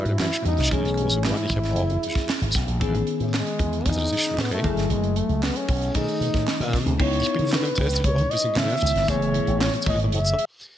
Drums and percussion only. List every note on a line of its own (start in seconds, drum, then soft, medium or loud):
0.05 closed hi-hat soft
0.19 snare loud
0.19 clap medium
0.33 closed hi-hat medium
0.45 closed hi-hat medium
0.58 snare soft
0.58 closed hi-hat soft
0.71 kick medium
0.71 closed hi-hat medium
0.85 closed hi-hat soft
0.97 closed hi-hat medium
1.11 closed hi-hat soft
1.24 snare medium
1.24 clap medium
1.37 closed hi-hat medium
1.50 kick medium
1.50 closed hi-hat medium
1.63 snare soft
1.63 closed hi-hat soft
1.76 closed hi-hat medium
1.90 closed hi-hat soft
2.03 closed hi-hat medium
2.15 kick medium
2.15 snare soft
2.15 closed hi-hat soft
2.29 snare medium
2.29 clap medium
2.42 closed hi-hat soft
2.55 kick medium
2.55 snare soft
2.55 closed hi-hat medium
2.68 closed hi-hat soft
2.81 kick medium
2.81 closed hi-hat medium
2.95 closed hi-hat soft
3.07 closed hi-hat medium
3.20 closed hi-hat soft
3.34 snare medium
3.34 clap medium
3.47 closed hi-hat medium
3.59 kick medium
3.59 closed hi-hat medium
3.73 closed hi-hat soft
3.85 kick medium
3.85 closed hi-hat medium
3.99 closed hi-hat soft
4.13 closed hi-hat medium
4.25 snare soft
4.25 closed hi-hat soft
4.38 snare medium
4.38 clap medium
4.51 closed hi-hat medium
4.64 kick medium
4.64 closed hi-hat soft
4.77 snare soft
4.77 closed hi-hat soft
4.90 closed hi-hat medium
5.03 closed hi-hat soft
5.16 closed hi-hat medium
5.29 closed hi-hat soft
5.43 snare loud
5.43 clap medium
5.56 closed hi-hat medium
5.69 kick medium
5.69 open hi-hat medium
5.82 closed hi-hat soft
5.95 kick medium
5.95 closed hi-hat medium
6.08 closed hi-hat soft
6.22 closed hi-hat medium
6.34 kick medium
6.34 snare soft
6.34 closed hi-hat soft
6.47 snare loud
6.47 clap medium
6.61 closed hi-hat medium
6.73 kick medium
6.73 snare soft
6.73 open hi-hat medium
6.86 closed hi-hat soft
7.00 kick loud
7.00 crash loud
7.13 closed hi-hat medium
7.25 closed hi-hat medium
7.39 closed hi-hat soft
7.52 snare loud
7.52 clap medium
7.65 closed hi-hat medium
7.78 kick medium
7.78 open hi-hat medium
7.91 snare soft
7.91 closed hi-hat soft
8.04 kick medium
8.04 closed hi-hat medium
8.18 closed hi-hat soft
8.31 closed hi-hat medium
8.43 closed hi-hat soft
8.56 snare loud
8.56 clap medium
8.70 closed hi-hat medium
8.83 open hi-hat medium
8.96 snare soft
8.96 closed hi-hat medium
9.08 kick loud
9.08 closed hi-hat medium
9.22 closed hi-hat soft
9.34 closed hi-hat medium
9.47 closed hi-hat soft
9.61 snare loud
9.61 clap medium
9.73 closed hi-hat medium
9.86 kick loud
9.86 open hi-hat medium
9.99 closed hi-hat soft
10.12 closed hi-hat medium
10.26 closed hi-hat medium
10.39 closed hi-hat medium